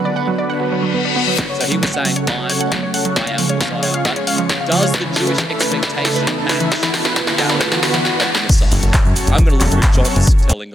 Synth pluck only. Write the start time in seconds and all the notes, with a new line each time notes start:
0.05 D5
0.16 F#5
0.27 F#3
0.38 D5
0.50 F#5
0.61 F#3
0.72 F#3
0.83 F#3
0.94 B3
1.05 D4
1.16 B3
1.27 F#3
1.38 F#3
1.49 C#5
1.61 F#5
1.72 F#3
1.83 C#5
1.94 F#5
2.05 F#3
2.16 C#5
2.27 F#5
2.38 F#3
2.50 C#5
2.61 F#5
2.72 F#3
2.83 C#5
2.94 F#5
3.05 F#3
3.16 C#5
3.27 F5
3.38 F3
3.50 C#5
3.61 F5
3.72 F3
3.83 C#5
3.94 F5
4.05 F3
4.16 C#5
4.27 F5
4.38 F3
4.50 C#5
4.61 F5
4.72 F3
4.83 C#5
4.94 B4
5.05 E3
5.16 A4
5.27 B4
5.38 E3
5.49 A4
5.61 B4
5.72 E3
5.83 B4
5.94 E3
6.05 A4
6.16 B4
6.27 E3
6.38 A4
6.49 B4
6.61 E3
6.72 B4
6.83 E3
6.94 A4
7.05 B4
7.16 B4
7.27 E3
7.38 A4
7.50 B4
7.61 B4
7.72 E3
7.83 B4
7.94 E3